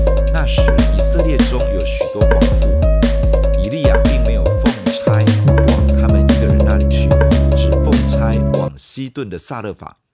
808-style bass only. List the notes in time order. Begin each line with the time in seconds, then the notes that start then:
Already playing: G#1
0.58 G#1
0.78 G#1
2.21 G#1
2.52 G#1
2.72 D#2
2.82 G#1
3.23 G#1
3.84 G#1
4.05 G#1
4.46 G#2
4.56 G#1
5.07 G#2
5.48 C#2
5.78 C#2
6.09 C#2
6.50 C#2
7.11 C#2
7.31 C#2